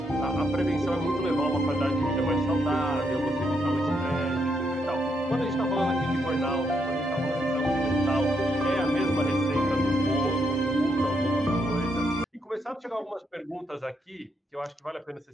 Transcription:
Already playing: grand piano C2 D#4 A#4 D#5 F5
0.09 grand piano C2 G5, harmonium D3 G4 C5, cello C4, violin section G5
0.33 grand piano G2
0.58 grand piano D4
0.82 grand piano G4
1.05 grand piano C5 C6, violin section C6
1.29 grand piano D4
1.53 grand piano G2
1.77 grand piano D4
2.00 grand piano C2 A#5, viola D5, violin section A#5
2.24 grand piano G2
2.47 grand piano D4, viola C5
2.71 grand piano G4
2.94 grand piano C5, viola D5
3.17 grand piano D4
3.40 grand piano G2, viola D#5
3.64 grand piano D4
3.87 grand piano F2 A5, cello C4, harmonium C4 F4 C5, viola F5, violin section A5
4.11 grand piano C3
4.36 grand piano C4, viola C5
4.60 grand piano F4
4.83 grand piano C5, viola D5
5.07 grand piano C4
5.29 grand piano C3, viola C5
5.54 grand piano C4
5.76 grand piano F2 G5, violin section G5
6.01 grand piano C3
6.23 grand piano C4
6.48 grand piano F4
6.68 grand piano C5 F5, viola D5, violin section F5
6.93 grand piano C4
7.17 grand piano C3
7.41 grand piano C4
7.62 grand piano C2 G5, cello C4, harmonium D4 G4 C5, violin section G5
7.89 grand piano G2
8.13 grand piano D4
8.38 grand piano G4
8.59 viola C5, grand piano C5 D6, violin section D6
8.86 grand piano D4
9.08 grand piano G2, viola A#4
9.32 grand piano D4
9.54 grand piano C2 C6, viola C5, violin section C6
9.79 grand piano G2
10.02 grand piano D4, viola D5
10.26 grand piano G4
10.50 viola C5, grand piano C5
10.74 grand piano D4
10.98 grand piano G2 C6, viola D5, violin section C6
11.24 grand piano D4
11.45 grand piano A#1 D6, cello A#3, harmonium F4 A#5, viola A#4, violin section D6
11.71 grand piano F2
11.94 grand piano D4, viola F5
12.19 grand piano A#4

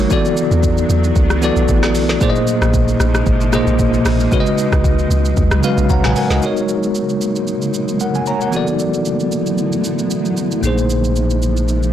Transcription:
Already playing: ambient pad F#3, tine electric piano G#3 D#4 F#4 A#4 C#5
0.10 tine electric piano E3 B3 F#4 A4 D5, ambient pad A3 B3 D4 E4, kick, shaker
0.25 shaker
0.37 shaker
0.51 log drum bass E2, shaker
0.63 kick, shaker
0.78 shaker
0.90 log drum bass E2, shaker
1.04 shaker
1.16 log drum bass C#2, kick, shaker
1.30 cross-stick, shaker
1.42 tine electric piano E3 B3 F#4 A4 D5, shaker
1.57 log drum bass B1, shaker
1.68 log drum bass A1, kick, shaker
1.83 cross-stick, snare, shaker
1.95 log drum bass B1, open hi-hat, shaker
2.09 snare, shaker
2.21 tine electric piano A#2 A#3 G#4 C5 D5, ambient pad C3 F3 G#3 A#3 D#4, kick, shaker
2.30 tine electric piano D#5
2.36 shaker
2.48 shaker
2.62 log drum bass A#1, cross-stick, shaker
2.74 kick, shaker
2.88 shaker
3.00 log drum bass A#1, cross-stick, shaker
3.15 cross-stick, shaker
3.26 log drum bass G#1, kick, shaker
3.41 shaker
3.52 tine electric piano A#2 A#3 G#4 C5 D#5, cross-stick, shaker
3.67 log drum bass A#1, shaker
3.79 kick, shaker
3.94 shaker
4.05 log drum bass A#1, cross-stick, open hi-hat, shaker
4.20 shaker
4.31 tine electric piano C#3 G#3 F#4 B4 C#5, ambient pad C#3 F#3 B3, kick, shaker
4.40 tine electric piano D#5
4.46 shaker
4.58 shaker
4.73 log drum bass C#2, kick, cross-stick, shaker
4.84 kick, shaker
4.99 shaker
5.11 log drum bass C#2, shaker
5.25 shaker
5.37 log drum bass D#2, kick, shaker
5.51 log drum bass C#2, cross-stick, shaker
5.63 tine electric piano C#3 G#3 F#4 B4 F5, shaker
5.78 log drum bass B1, shaker
5.90 log drum bass C#2, tine electric piano C#5 F#5 A#5, kick, shaker
6.04 log drum bass B1, tine electric piano B4 G#5, cross-stick, snare, mid tom, shaker
6.16 tine electric piano A#4 F#5 G#5, open hi-hat, shaker
6.30 log drum bass C#2, tine electric piano F#4 D#5, snare, shaker
6.40 ambient pad C#3 F#3 G#3 A#3 D#4, tine electric piano G#3 D#4 F#4, shaker
6.44 tine electric piano A#4 C#5
6.57 shaker
6.69 shaker
6.83 shaker
6.95 shaker
7.09 shaker
7.21 shaker
7.36 shaker
7.47 shaker
7.62 shaker
7.74 shaker
7.88 shaker
8.00 tine electric piano A#4 F#5, shaker
8.15 tine electric piano G#5, shaker
8.26 tine electric piano C#5 A#5, shaker
8.41 tine electric piano A#4 F#5, shaker
8.51 ambient pad D3 F#3 A3 B3 E4, tine electric piano E3 B3 F#4, shaker
8.55 tine electric piano A4 D5
8.67 shaker
8.79 shaker
8.94 shaker
9.05 shaker
9.20 shaker
9.32 shaker
9.46 shaker
9.58 shaker
9.72 shaker
9.84 shaker
9.99 shaker
10.11 shaker
10.25 shaker
10.37 shaker
10.52 shaker
10.61 sub bass A#1, tine electric piano A#2 A#3 D#4, ambient pad C3 F3 G#3 A#3 D#4, shaker
10.65 tine electric piano G#4 C5
10.78 shaker
10.90 shaker
11.04 shaker
11.16 shaker
11.30 shaker
11.42 shaker
11.57 shaker
11.69 shaker
11.83 shaker

